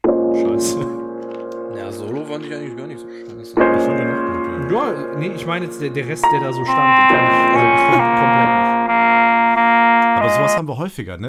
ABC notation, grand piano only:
X:1
M:4/4
L:1/8
Q:"Swing 16ths" 1/4=68
K:Bbm
V:1 name="Grand piano"
z8 | z6 b2 | z8 |]
V:2 name="Grand piano" clef=bass
[B,,F,A,Dc]8 | [B,,F,A,Dc]6- [B,,F,A,Dc] z | [B,,D,F,A,c]8 |]